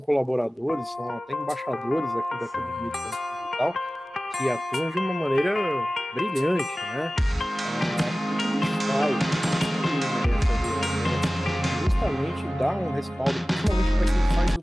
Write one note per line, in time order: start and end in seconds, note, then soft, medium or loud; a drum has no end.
0.69 1.08 F4 medium
1.10 1.23 A#4 medium
1.33 1.71 C5 medium
1.50 shaker medium
1.73 1.89 G4 medium
1.91 2.30 F4 medium
2.31 2.44 A#4 medium
2.54 2.92 C5 medium
2.94 3.10 G4 medium
2.94 triangle medium
3.12 3.51 F4 medium
3.12 shaker medium
3.53 3.66 A#4 medium
3.76 3.94 C5 medium
4.16 4.32 G4 medium
4.34 4.73 F4 medium
4.34 triangle medium
4.74 4.87 A#4 medium
4.74 shaker medium
4.97 5.36 C5 medium
5.38 5.54 G4 medium
5.55 5.94 F4 medium
5.96 6.09 A#4 medium
6.19 6.57 C5 medium
6.36 shaker medium
6.59 6.75 G4 medium
6.59 triangle medium
6.77 7.16 F4 medium
7.17 10.39 D#3 medium
7.17 13.62 G#3 medium
7.17 13.62 C4 medium
7.17 13.62 F4 medium
7.17 7.31 A#4 medium
7.17 kick loud
7.17 ride medium
7.41 7.79 C5 medium
7.59 ride medium
7.81 7.97 G4 medium
7.81 snare medium
7.98 8.38 F4 medium
7.98 snare loud
7.98 ride medium
7.98 shaker medium
8.39 8.52 A#4 medium
8.39 ride medium
8.62 9.00 C5 medium
8.62 snare soft
8.80 ride medium
9.03 9.19 G4 loud
9.20 9.59 F4 medium
9.20 snare medium
9.20 ride medium
9.32 snare medium
9.32 ride medium
9.43 snare medium
9.43 ride medium
9.43 triangle medium
9.52 snare medium
9.52 ride medium
9.61 9.74 A#4 medium
9.61 snare loud
9.61 ride medium
9.61 shaker medium
9.84 10.22 C5 medium
9.84 snare soft
10.02 ride medium
10.24 10.40 G4 medium
10.24 kick medium
10.42 13.63 F2 medium
10.42 13.63 C#3 medium
10.42 10.81 F4 medium
10.42 kick loud
10.42 ride medium
10.64 triangle soft
10.83 10.96 A#4 medium
10.83 ride medium
10.83 triangle medium
11.05 11.44 C5 medium
11.05 snare soft
11.23 snare loud
11.23 ride medium
11.23 shaker medium
11.46 11.62 G4 loud
11.46 snare soft
11.63 12.02 F4 medium
11.63 snare soft
11.63 ride medium
11.87 kick medium
13.26 snare medium
13.49 snare medium
13.64 14.56 F1 medium
13.64 14.56 G#3 medium
13.64 14.56 D#4 medium
13.64 kick loud
13.64 ride medium
13.64 shaker soft
13.68 13.99 D#4 loud
13.68 14.56 F4 medium
13.68 14.56 C5 medium
14.03 14.10 D#4 medium
14.07 14.56 C#4 loud
14.07 ride medium
14.07 shaker medium
14.30 snare medium
14.30 shaker soft
14.48 snare loud
14.48 ride medium
14.48 shaker soft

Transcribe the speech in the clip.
colaboradores, são até embaixadores aqui da Sim. Academia de Digital, que atuam de uma maneira brilhante, né? É, o que a gente faz aqui, Maria Xavier, é justamente dá um respaldo, principalmente para quem faz o